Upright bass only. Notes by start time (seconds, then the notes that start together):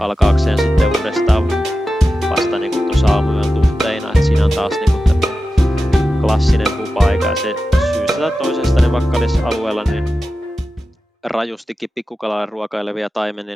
0.23 D2
1.29 E2
2.02 E2
2.93 C2
3.08 D2
4.15 D2
5.06 E2
5.58 C2
5.94 D2
7.01 E2
7.73 E2
8.64 C2
8.79 D2
9.86 D2
10.77 E2
11.30 C2